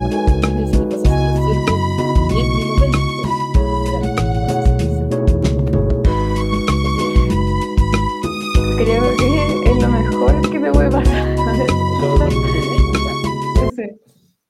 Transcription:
Already playing: tine electric piano G#3 D#4 F#4 B4 C#5, violin section G#5
0.10 tine electric piano G#3 D#4 F#4 A4, closed hi-hat, muted conga
0.19 tine electric piano B4
0.27 fingered electric bass C#2, kick, closed hi-hat
0.42 cross-stick, closed hi-hat, high conga
0.73 tine electric piano G#3 D#4 F#4 B4, kick, closed hi-hat, muted conga, high conga, low conga
0.91 cross-stick, closed hi-hat
1.04 fingered electric bass C#2, tine electric piano C#3 B3 E4 F#4 D#5, kick, closed hi-hat
1.09 violin section G#5
1.35 closed hi-hat, muted conga
1.40 violin section B5
1.52 closed hi-hat, high conga
1.67 fingered electric bass F#2, cross-stick, closed hi-hat
1.98 tine electric piano C#3 B3 D#4 F#4 D#5, closed hi-hat, muted conga, low conga
2.05 tine electric piano E4
2.15 fingered electric bass E2, kick, closed hi-hat
2.29 fingered electric bass B1, violin section C#6, closed hi-hat, high conga
2.61 closed hi-hat
2.78 fingered electric bass C#2, kick, closed hi-hat
2.92 violin section C#6, cross-stick, closed hi-hat, muted conga, high conga
3.09 closed hi-hat
3.23 violin section B5, open hi-hat, muted conga, high conga, low conga
3.40 closed hi-hat
3.53 fingered electric bass B1, tine electric piano B2 A3 E4 G#4 C#5, violin section B5, kick, closed hi-hat, muted conga
3.86 closed hi-hat, muted conga
4.03 violin section F#5, closed hi-hat, high conga
4.17 fingered electric bass A1, cross-stick, closed hi-hat, muted conga
4.34 closed hi-hat
4.48 tine electric piano B2 A3 E4 G#4 C#5, closed hi-hat, muted conga, low conga
4.65 fingered electric bass B1, kick, closed hi-hat
4.79 fingered electric bass D#2, closed hi-hat, muted conga, high conga
5.10 tine electric piano B2 A3 D#4 G#4 C#5, closed hi-hat
5.18 tine electric piano E4
5.27 fingered electric bass E2, kick, closed hi-hat
5.42 fingered electric bass C#2, snare, high conga
5.59 high tom
5.72 fingered electric bass G1, tine electric piano B2 A3 E4 G#4 C#5, mid tom, high conga, low conga
5.90 floor tom
6.04 fingered electric bass G#1, tine electric piano G#3 D#4 F#4 B4, violin section B5, kick, crash, muted conga
6.36 violin section C#6, closed hi-hat, muted conga
6.53 closed hi-hat, high conga
6.67 fingered electric bass C#2, cross-stick, closed hi-hat
6.85 closed hi-hat
6.98 tine electric piano G#3 D#4 F#4 B4, closed hi-hat, low conga
7.16 fingered electric bass B1, kick, closed hi-hat
7.30 fingered electric bass F#1, violin section B5, closed hi-hat, muted conga, high conga
7.47 closed hi-hat
7.61 closed hi-hat, muted conga
7.78 fingered electric bass G#1, violin section B5, kick, closed hi-hat
7.93 cross-stick, closed hi-hat, muted conga, high conga
8.09 closed hi-hat
8.23 violin section D#6, closed hi-hat, muted conga, high conga, low conga
8.41 cross-stick, closed hi-hat
8.54 fingered electric bass G#1, tine electric piano G#3 D#4 F#4 B4, kick, closed hi-hat, muted conga
8.72 closed hi-hat
8.86 violin section C#6, closed hi-hat, muted conga
9.04 closed hi-hat, high conga
9.18 fingered electric bass F#1, cross-stick, closed hi-hat
9.48 tine electric piano G#3 D#4 F#4 B4, closed hi-hat, muted conga, low conga
9.66 fingered electric bass G#1, violin section B5, kick, closed hi-hat
9.80 fingered electric bass B1, closed hi-hat, high conga
10.11 tine electric piano G#3 D#4 F#4 B4, closed hi-hat, muted conga
10.28 fingered electric bass C#2, kick, closed hi-hat
10.43 cross-stick, closed hi-hat, high conga
10.73 fingered electric bass C2, tine electric piano G#3 D#4 F#4 B4, kick, closed hi-hat, muted conga, high conga, low conga
10.91 closed hi-hat
11.05 fingered electric bass C#2, tine electric piano C#3 B3 E4 F#4 C#5, violin section G#5, kick, closed hi-hat, muted conga
11.14 tine electric piano D#5
11.22 closed hi-hat
11.37 violin section B5, closed hi-hat
11.54 closed hi-hat, high conga
11.68 fingered electric bass F#2, cross-stick, closed hi-hat
11.99 tine electric piano C#3 B3 E4 F#4 G4, open hi-hat, muted conga, low conga
12.07 tine electric piano G#4
12.16 fingered electric bass E2, kick, closed hi-hat
12.30 fingered electric bass B1, violin section C#6, closed hi-hat, high conga
12.48 closed hi-hat
12.62 closed hi-hat, muted conga
12.78 fingered electric bass C#2, kick, closed hi-hat
12.93 violin section C#6, cross-stick, closed hi-hat, high conga
13.24 violin section B5, closed hi-hat, muted conga, high conga, low conga
13.42 closed hi-hat
13.55 fingered electric bass G#1, tine electric piano G#3 F#4 A4 C5 E5, violin section C6, kick, closed hi-hat, muted conga

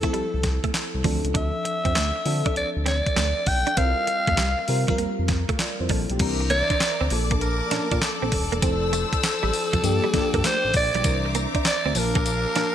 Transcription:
Already playing: fm electric piano F3 C4 E4 A4, alto saxophone A4
0.03 fm electric piano F3 C4 E4 A4, clean electric guitar A3, kick, closed hi-hat
0.13 analog synth bass C2, clean electric guitar G3, closed hi-hat
0.34 analog synth bass C2
0.43 muted clean electric guitar stroke, kick, snare, closed hi-hat
0.64 clean electric guitar A3, kick, closed hi-hat
0.74 snare, clap, closed hi-hat
0.94 analog synth bass C2
1.04 analog synth bass D2, fm electric piano E3 C4 D4 A4, clean electric guitar F3, kick, open hi-hat
1.11 fm electric piano F3
1.24 analog synth bass C#2, closed hi-hat
1.34 analog synth bass D2, clean electric guitar D4, alto saxophone E5, kick, closed hi-hat
1.65 muted clean electric guitar stroke, closed hi-hat
1.85 analog synth bass F2, clean electric guitar C4, kick, closed hi-hat
1.95 analog synth bass D2, clean electric guitar A3, snare, clap, closed hi-hat
2.16 muted clean electric guitar stroke
2.25 analog synth bass D3, fm electric piano F3 C4 D4 A4, open hi-hat
2.45 fm electric piano F3 C4 D4 A4, clean electric guitar D4, kick, closed hi-hat
2.56 analog synth bass D2, alto saxophone D5, closed hi-hat
2.77 analog synth bass D2
2.86 clean electric guitar C4, alto saxophone D5, snare, closed hi-hat
3.06 kick, closed hi-hat
3.16 analog synth bass D2, clean electric guitar A3, snare, clap, closed hi-hat
3.46 analog synth bass B1, alto saxophone G5, muted clean electric guitar stroke, kick, open hi-hat
3.67 clean electric guitar D4, closed hi-hat
3.77 analog synth bass C2, fm electric piano G3 C4 E4 A#4, clean electric guitar C4, alto saxophone F5, kick, closed hi-hat
3.84 fm electric piano F4
4.07 muted clean electric guitar stroke, closed hi-hat
4.27 analog synth bass F2, clean electric guitar A3, kick, closed hi-hat
4.37 analog synth bass C2, clean electric guitar G3, snare, clap, closed hi-hat
4.58 muted clean electric guitar stroke
4.68 analog synth bass C3, fm electric piano G3 C4 F4 A#4, open hi-hat
4.88 clean electric guitar F3, fm electric piano G3 C4 F4 A#4, kick, closed hi-hat
4.98 analog synth bass F2, clean electric guitar A#3, closed hi-hat
5.19 analog synth bass F2
5.28 muted clean electric guitar stroke, kick, snare, closed hi-hat
5.49 clean electric guitar A3, kick, closed hi-hat
5.59 fm electric piano F4 D5, snare, clap, closed hi-hat
5.80 analog synth bass F2, fm electric piano E4 C5
5.89 analog synth bass A#1, clean electric guitar G3, fm electric piano C4 A4, kick, open hi-hat
6.10 analog synth bass B1, fm electric piano A#3 G4, closed hi-hat
6.19 analog synth bass C2, fm electric piano E3 C4 D4 A#4, string section C5 E5 A#5 D6, kick, closed hi-hat, crash
6.40 muted clean electric guitar stroke
6.50 clean electric guitar A#3, alto saxophone D5, closed hi-hat
6.70 clean electric guitar D4, kick, closed hi-hat
6.80 snare, clap, closed hi-hat
7.01 analog synth bass D2, clean electric guitar C4
7.10 analog synth bass A#1, fm electric piano F3 A#3 D4 A4, string section A#3 D5 A5, muted clean electric guitar stroke, open hi-hat
7.31 clean electric guitar A#3, kick, closed hi-hat
7.41 alto saxophone A#4, muted clean electric guitar stroke, closed hi-hat
7.71 analog synth bass A#2, fm electric piano F3 A#3 C#4 A5, clean electric guitar D4, snare, closed hi-hat
7.79 fm electric piano D4
7.91 analog synth bass A#2, clean electric guitar D4, kick, closed hi-hat
8.02 alto saxophone A4, snare, clap, closed hi-hat
8.22 analog synth bass A#1, clean electric guitar C4
8.32 analog synth bass D#1, muted clean electric guitar stroke, kick, open hi-hat
8.52 analog synth bass E1, clean electric guitar A#3, closed hi-hat
8.62 analog synth bass F1, fm electric piano F3 C4 E4 A4, clean electric guitar C4, alto saxophone A4, string section C5 E6, kick, closed hi-hat, tambourine
8.93 clean electric guitar A3, closed hi-hat, tambourine
9.13 muted clean electric guitar stroke, kick, closed hi-hat
9.23 snare, clap, closed hi-hat, tambourine
9.43 analog synth bass A1, clean electric guitar G3
9.53 muted clean electric guitar stroke, open hi-hat, tambourine
9.73 analog synth bass C2, clean electric guitar F3, kick, closed hi-hat
9.83 analog synth bass G2, fm electric piano F3 A#3 D4 G4, string section A#3 G5 D6, closed hi-hat, tambourine
10.04 clean electric guitar G3
10.14 analog synth bass G2, fm electric piano F3 A#3 D4 F4, muted clean electric guitar stroke, kick, snare, closed hi-hat
10.21 fm electric piano G4
10.34 analog synth bass G2, clean electric guitar A#3, kick, closed hi-hat
10.44 clean electric guitar A3, alto saxophone C5, snare, clap, closed hi-hat, tambourine
10.65 analog synth bass A1
10.74 analog synth bass A#1, alto saxophone D5, muted clean electric guitar stroke, kick, open hi-hat, tambourine
10.95 analog synth bass B1, clean electric guitar G3, closed hi-hat
11.04 analog synth bass C2, fm electric piano E3 C4 D4 A#4, string section C5 E5 A#5, kick, closed hi-hat, tambourine
11.25 muted clean electric guitar stroke
11.35 clean electric guitar A#3, closed hi-hat, tambourine
11.55 clean electric guitar D4, kick, closed hi-hat
11.65 alto saxophone D5, snare, clap, closed hi-hat, tambourine
11.86 analog synth bass D2, clean electric guitar C4
11.95 analog synth bass A#1, fm electric piano F3 A#3 D4 A5, string section A#4 F5 A5, alto saxophone A#4, muted clean electric guitar stroke, open hi-hat, tambourine
12.15 clean electric guitar A#3, kick, closed hi-hat
12.26 muted clean electric guitar stroke, closed hi-hat, tambourine
12.56 analog synth bass A#2, fm electric piano F3 A#3 D4 A5, clean electric guitar D4, snare, closed hi-hat

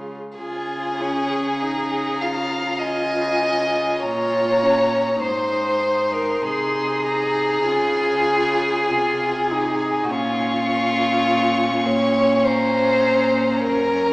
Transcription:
Already playing: cello C#3, viola G#3, violin F4
0.38 cello C#3, viola F4, violin G#4 G#5
1.00 viola C#4
1.62 viola D#4, violin A#5
2.22 viola F4, violin F5
2.79 violin D#5 G#5
4.00 cello A#2, viola F4, violin C#5 A#5
4.63 viola C#4
5.22 cello G#2, viola D#4, violin C5 C6
6.13 violin A#4
6.42 cello C3, violin G#4 C6
7.05 violin A#5
7.66 cello C#3, viola F4, violin G#5
8.90 cello C3, viola F4, violin G#5
9.51 viola D#4
10.04 violin F#4
10.10 cello A#2, viola C#4, violin F4 C#6
10.69 viola C#4
11.86 violin C#5
12.45 violin C5 A#5
13.62 cello F#2, violin A#4 A#5

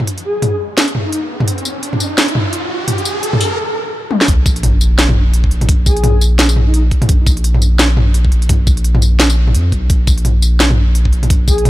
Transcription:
Already playing: riser
0.00 mid tom
0.07 closed hi-hat
0.18 closed hi-hat
0.25 soft synth lead G#4
0.42 closed hi-hat, mid tom
0.78 snare, closed hi-hat
0.88 closed hi-hat
0.95 mid tom
1.05 soft synth lead D#4
1.12 soft synth lead D#4, closed hi-hat
1.40 mid tom
1.48 closed hi-hat
1.58 closed hi-hat
1.65 tambourine
1.83 closed hi-hat
1.93 mid tom
2.00 tambourine
2.18 snare, closed hi-hat
2.28 closed hi-hat
2.35 mid tom
2.53 closed hi-hat
2.88 closed hi-hat, mid tom
2.98 closed hi-hat
3.05 tambourine
3.23 closed hi-hat
3.33 mid tom
3.41 tambourine
4.11 high tom
4.21 snare
4.28 sub bass A#1, kick, closed hi-hat, sub drop
4.46 kick, tambourine
4.56 closed hi-hat
4.63 closed hi-hat, mid tom
4.81 tambourine
4.99 snare, closed hi-hat
5.09 mid tom
5.34 closed hi-hat
5.44 kick
5.51 sub bass A#1, closed hi-hat
5.61 closed hi-hat, mid tom
5.69 sub bass A#1, kick, closed hi-hat
5.86 soft synth lead G#4, kick, tambourine
5.97 closed hi-hat
6.04 closed hi-hat, mid tom
6.21 tambourine
6.39 snare, closed hi-hat
6.49 tambourine
6.56 mid tom
6.66 soft synth lead D#4
6.74 soft synth lead D#4, closed hi-hat
6.91 kick, closed hi-hat
7.02 closed hi-hat, mid tom
7.09 sub bass A#1, kick, closed hi-hat
7.27 kick, tambourine
7.37 closed hi-hat
7.44 closed hi-hat
7.55 mid tom
7.62 tambourine
7.79 snare, closed hi-hat
7.97 mid tom
8.14 closed hi-hat
8.25 kick
8.32 sub bass A#1, closed hi-hat
8.42 closed hi-hat
8.49 sub bass A#1, kick, closed hi-hat, mid tom
8.67 kick, tambourine
8.77 closed hi-hat
8.84 closed hi-hat
8.95 mid tom
9.02 tambourine
9.20 snare, closed hi-hat
9.30 tambourine
9.47 mid tom
9.55 sub bass F2, closed hi-hat
9.72 sub bass B1, kick, closed hi-hat
9.90 sub bass A#1, kick, closed hi-hat
10.07 kick, tambourine
10.18 closed hi-hat
10.25 closed hi-hat, mid tom
10.42 tambourine
10.60 snare, closed hi-hat
10.70 mid tom
10.95 closed hi-hat
11.05 kick
11.13 sub bass A#1, closed hi-hat
11.23 closed hi-hat, mid tom
11.30 sub bass A#1, kick, closed hi-hat
11.47 soft synth lead G#4, kick, tambourine
11.58 closed hi-hat
11.65 closed hi-hat, mid tom

